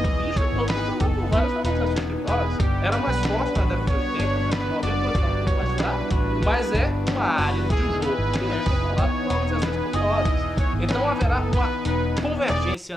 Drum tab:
HH |xxxxxxxx|xxxxxxxx|xxxxxxxo|xxxxxxxx|
SD |--o---o-|--oo--o-|--o---o-|--oo--o-|
BD |oo-oo---|o--oo---|oo-ooo--|o--oo---|

HH |xxxxxxxx|
SD |--o---o-|
BD |oo-oo---|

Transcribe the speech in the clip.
do bicho é todo controlado por várias organizações criminosas. Era mais forte na década de 80, na década de 90, hoje está um pouco mais fraco, mas é uma área de jogo que é controlado por organizações criminosas. Então haverá uma convergência